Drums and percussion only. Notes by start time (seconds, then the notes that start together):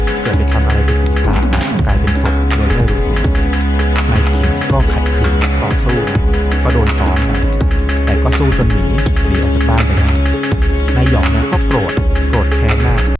0.07 open hi-hat, struck metal
0.25 struck metal
0.34 closed hi-hat
0.52 closed hi-hat, struck metal
0.62 open hi-hat
0.70 closed hi-hat, struck metal
0.88 struck metal
1.06 closed hi-hat
1.16 struck metal
1.24 closed hi-hat, high tom
1.35 clap
1.43 closed hi-hat, mid tom
1.53 snare, open hi-hat, struck metal
1.61 snare, closed hi-hat
1.71 mid tom, open hi-hat
1.79 kick, closed hi-hat
1.89 struck metal
1.97 closed hi-hat
2.07 open hi-hat, struck metal
2.15 closed hi-hat
2.25 struck metal
2.52 clap, closed hi-hat, struck metal
2.70 open hi-hat, struck metal
2.80 kick
2.88 closed hi-hat, struck metal
2.98 open hi-hat
3.16 struck metal
3.24 kick, closed hi-hat
3.35 struck metal
3.43 closed hi-hat
3.53 open hi-hat, struck metal
3.61 closed hi-hat
3.79 struck metal
3.97 clap, closed hi-hat, struck metal
4.15 closed hi-hat, struck metal
4.25 clap
4.33 closed hi-hat
4.43 open hi-hat, struck metal
4.52 closed hi-hat
4.55 closed hi-hat
4.57 closed hi-hat, open hi-hat, struck metal
4.70 kick, closed hi-hat
4.80 struck metal
4.88 closed hi-hat
4.98 open hi-hat
5.06 closed hi-hat, struck metal
5.24 struck metal
5.42 clap, closed hi-hat, struck metal
5.61 open hi-hat
5.71 kick, struck metal
5.79 closed hi-hat
5.89 open hi-hat, struck metal
6.07 struck metal
6.15 kick, closed hi-hat
6.34 closed hi-hat, struck metal
6.44 open hi-hat
6.52 closed hi-hat, struck metal
6.70 struck metal
6.88 clap, closed hi-hat
6.98 struck metal
7.06 closed hi-hat
7.16 clap, struck metal
7.25 closed hi-hat
7.35 open hi-hat, struck metal
7.43 closed hi-hat
7.53 open hi-hat
7.61 kick, closed hi-hat
7.71 struck metal
7.79 closed hi-hat
7.89 open hi-hat, struck metal
7.97 closed hi-hat
8.07 struck metal
8.34 clap, closed hi-hat, struck metal
8.52 open hi-hat, struck metal
8.62 kick
8.70 closed hi-hat, struck metal
8.80 open hi-hat
8.98 struck metal
9.06 kick, closed hi-hat
9.16 struck metal
9.25 closed hi-hat
9.35 open hi-hat, struck metal
9.43 closed hi-hat
9.61 struck metal
9.79 clap, closed hi-hat, struck metal
9.97 closed hi-hat, struck metal
10.07 clap
10.15 closed hi-hat
10.26 open hi-hat, struck metal
10.33 closed hi-hat
10.43 open hi-hat, struck metal
10.52 kick, closed hi-hat
10.62 struck metal
10.70 closed hi-hat
10.80 open hi-hat
10.88 closed hi-hat, struck metal
11.06 struck metal
11.25 clap, closed hi-hat, struck metal
11.43 open hi-hat
11.53 kick, struck metal
11.61 closed hi-hat
11.71 open hi-hat, struck metal
11.89 struck metal
11.97 kick, closed hi-hat
12.15 closed hi-hat, struck metal
12.25 open hi-hat
12.33 closed hi-hat, struck metal
12.52 struck metal
12.70 clap, closed hi-hat
12.80 struck metal
12.88 closed hi-hat
12.98 clap, struck metal
13.06 closed hi-hat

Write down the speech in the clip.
เกิดไปทำอะไรผิดหูผิดตาอาจจะกลายเป็นศพโดยไม่รู้ตัวนายกิ่งก็ขัดขืนต่อสู้นะก็โดนซ้อมไปแต่ก็สู้จนหนีหนีออกจากบ้านไปได้นายหยองเนี่ยก็โกรธโกรธแค้นมาก